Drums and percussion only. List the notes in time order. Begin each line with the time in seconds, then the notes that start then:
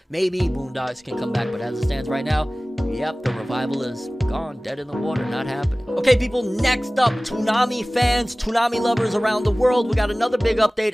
0.40 kick, closed hi-hat
0.87 closed hi-hat
1.35 snare, closed hi-hat
1.83 kick, closed hi-hat
2.30 kick, closed hi-hat
2.78 kick, closed hi-hat
3.26 snare, closed hi-hat
3.74 closed hi-hat
4.21 kick, closed hi-hat
4.68 closed hi-hat
4.93 snare
5.16 snare, closed hi-hat
5.63 kick, closed hi-hat
6.11 kick, closed hi-hat
6.59 kick, closed hi-hat
7.06 snare, closed hi-hat
7.54 closed hi-hat
8.02 kick, closed hi-hat
8.49 closed hi-hat
8.97 snare, closed hi-hat
9.45 kick, closed hi-hat
9.92 kick, closed hi-hat
10.40 kick, closed hi-hat